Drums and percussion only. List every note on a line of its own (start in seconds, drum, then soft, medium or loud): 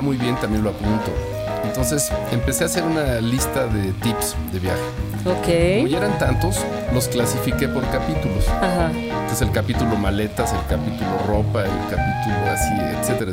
0.20 bombo rim medium
0.20 high conga medium
0.20 high timbale medium
0.20 short guiro medium
0.37 high timbale medium
0.37 short guiro medium
0.52 bombo low medium
0.52 high conga soft
0.52 high timbale medium
0.52 long guiro medium
0.68 high timbale medium
0.83 bombo low medium
0.83 bombo rim medium
0.83 high conga medium
0.83 short guiro medium
0.90 low timbale medium
1.01 low timbale medium
1.01 short guiro medium
1.15 bombo low medium
1.15 high conga soft
1.15 high timbale medium
1.15 long guiro medium
1.46 bombo rim medium
1.46 high conga medium
1.46 high timbale medium
1.46 short guiro medium
1.63 high timbale medium
1.63 short guiro medium
1.79 bombo low medium
1.79 high conga soft
1.79 high timbale medium
1.79 long guiro medium
2.10 bombo low medium
2.10 bombo rim medium
2.10 high conga medium
2.10 high timbale medium
2.10 low timbale medium
2.10 short guiro medium
2.27 high timbale medium
2.27 short guiro medium
2.42 bombo low medium
2.42 high conga soft
2.42 high timbale medium
2.42 long guiro medium
2.59 bombo rim medium
2.74 bombo rim medium
2.74 high conga medium
2.74 high timbale medium
2.74 short guiro medium
2.91 high timbale medium
2.91 short guiro medium
3.06 bombo low medium
3.06 high conga soft
3.06 high timbale medium
3.06 long guiro medium
3.38 bombo low medium
3.38 bombo rim medium
3.38 high conga medium
3.38 high timbale medium
3.38 low timbale medium
3.38 short guiro medium
3.55 high timbale medium
3.55 short guiro medium
3.70 bombo low medium
3.70 high conga soft
3.70 high timbale medium
3.70 long guiro medium
4.02 bombo rim medium
4.02 high conga medium
4.02 high timbale medium
4.02 short guiro medium
4.18 high timbale medium
4.18 short guiro medium
4.34 bombo low medium
4.34 high conga soft
4.34 high timbale medium
4.34 long guiro medium
4.65 bombo rim medium
4.65 high conga medium
4.65 high timbale medium
4.65 short guiro medium
4.82 high timbale medium
4.82 short guiro medium
4.97 bombo low medium
4.97 high conga medium
4.97 high timbale medium
4.97 long guiro medium
5.13 bombo rim medium
5.13 high conga medium
5.28 bombo rim medium
5.28 high conga medium
5.28 high timbale medium
5.28 short guiro medium
5.45 low conga loud
5.45 high timbale medium
5.45 short guiro medium
5.60 bombo low medium
5.60 low conga medium
5.60 high timbale medium
5.60 long guiro medium
5.76 low conga medium
5.93 bombo rim medium
5.93 high timbale medium
5.93 short guiro medium
6.08 low conga loud
6.08 high timbale medium
6.08 short guiro medium
6.23 bombo low medium
6.23 cowbell loud
6.23 low conga medium
6.23 long guiro medium
6.55 bombo rim medium
6.55 cowbell medium
6.55 high conga medium
6.55 short guiro medium
6.71 high conga medium
6.71 short guiro medium
6.87 bombo low medium
6.87 bombo rim medium
6.87 cowbell medium
6.87 low conga medium
6.87 long guiro medium
7.19 bombo rim medium
7.19 cowbell medium
7.19 high conga medium
7.19 low conga medium
7.19 low timbale medium
7.19 short guiro medium
7.36 short guiro medium
7.51 bombo low medium
7.51 cowbell loud
7.51 low conga medium
7.51 long guiro medium
7.83 bombo rim medium
7.83 cowbell medium
7.83 high conga medium
7.83 short guiro medium
7.99 high conga medium
7.99 short guiro medium
8.15 bombo low medium
8.15 cowbell medium
8.15 low conga medium
8.15 long guiro medium
8.47 bombo low medium
8.47 bombo rim medium
8.47 cowbell medium
8.47 high conga medium
8.47 short guiro medium
8.63 short guiro medium
8.79 bombo low medium
8.79 cowbell loud
8.79 low conga medium
8.79 long guiro medium
9.10 bombo rim medium
9.10 cowbell medium
9.10 high conga medium
9.10 short guiro medium
9.27 short guiro medium
9.42 bombo low medium
9.42 cowbell medium
9.42 low conga medium
9.42 long guiro medium
9.74 bombo rim medium
9.74 cowbell medium
9.74 high conga medium
9.74 low conga medium
9.74 short guiro medium
9.90 short guiro medium
10.06 bombo low medium
10.06 cowbell loud
10.06 long guiro medium
10.38 bombo rim medium
10.38 cowbell medium
10.38 high conga medium
10.38 short guiro medium
10.54 high timbale medium
10.54 short guiro medium
10.69 bombo low medium
10.69 bombo rim medium
10.69 cowbell medium
10.69 low conga medium
10.69 high timbale medium
10.69 long guiro medium
10.86 high timbale medium
11.01 bombo rim medium
11.01 cowbell medium
11.01 high conga medium
11.01 low conga medium
11.01 short guiro medium
11.18 low timbale medium
11.18 short guiro medium
11.33 bombo low medium
11.33 cowbell loud
11.33 low conga medium
11.33 long guiro medium
11.65 bombo rim medium
11.65 cowbell medium
11.65 high conga medium
11.65 short guiro medium
11.81 high conga medium
11.81 short guiro medium
11.97 bombo low medium
11.97 bombo rim medium
11.97 cowbell medium
11.97 low conga medium
11.97 long guiro medium
12.29 bombo rim medium
12.29 cowbell medium
12.29 high conga medium
12.29 short guiro medium
12.45 short guiro medium
12.60 bombo low medium
12.60 cowbell loud
12.60 low conga medium
12.60 long guiro medium
12.92 bombo rim medium
12.92 cowbell medium
12.92 high conga medium
12.92 short guiro medium
13.08 high conga medium
13.08 short guiro medium